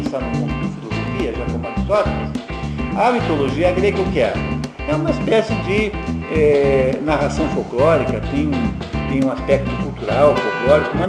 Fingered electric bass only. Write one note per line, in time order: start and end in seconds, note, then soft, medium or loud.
0.33 0.84 D3 medium
0.91 1.16 A1 medium
1.47 1.61 E2 loud
1.77 1.90 C2 medium
2.05 2.30 D2 loud
2.62 2.88 D2 medium
3.19 3.45 A1 medium
3.48 3.73 A1 medium
3.76 4.27 E2 medium
4.36 4.60 D2 medium
4.92 5.42 D3 medium
5.49 5.74 A1 medium
6.07 6.21 E2 medium
6.35 6.49 A1 medium
6.64 6.89 D2 loud
7.21 7.46 D2 medium
7.78 8.04 A1 medium
8.07 8.33 A1 medium
8.35 8.86 E2 loud
8.93 9.19 D2 medium
9.52 10.02 B1 medium
10.10 10.34 A1 medium
10.67 10.80 E2 loud
10.94 11.05 C2 medium